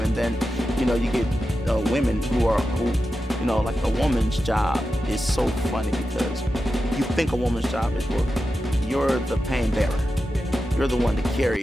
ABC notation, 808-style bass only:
X:1
M:4/4
L:1/16
Q:"Swing 16ths" 1/4=166
K:Bm
V:1 name="808-style bass" clef=bass
B,,,6- B,,, F,,,4- F,,, z2 C,,2 | B,,,4- B,,, z2 F,,,4- F,,, B,,,2 B,,,2- | B,,,6- B,,, F,,,3 F,,,6 | B,,,4- B,,, z2 F,,,4- F,,, B,,,2 B,,,2- |
B,,,6- B,,, F,,,4- F,,, z2 C,,2 | B,,,4- B,,, z2 F,,,4- F,,, B,,,2 B,,,2- | B,,,6- B,,, F,,,3 F,,,6 | B,,,4- B,,, z2 F,,,4- F,,, B,,,2 B,,,2 |]